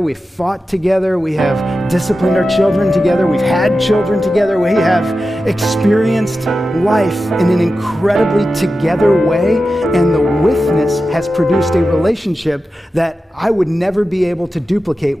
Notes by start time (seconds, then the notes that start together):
1.38 C2 C3 C4 D4 G4 C5
2.02 C2
2.22 C4 D4 G4 C5 E5
2.66 D2 D5
3.07 C2 C4 D4 G4 C5
3.50 C4 D4 G4 C5
3.91 C4 D4 G4 A4
4.35 E5
4.76 A2 C4 E4 A4 C5
5.40 A2
5.61 C4 E4 A4 C5
6.04 C3
6.46 C4 E4 A4 B4
6.88 A2 C4 E4 A4 B4
7.31 C4 E4 A4 B4
8.15 D2 D3 D4 E4 F4 A4
8.79 D2
8.98 D4 E4 F4 A4 C5
9.42 E2 B4
9.82 D2 D4 E4 F4 A4
10.25 D4 E4 F4 G4
10.67 D4 E4 F4 G4
11.13 C5
11.51 F2 C4 F4 G4 A4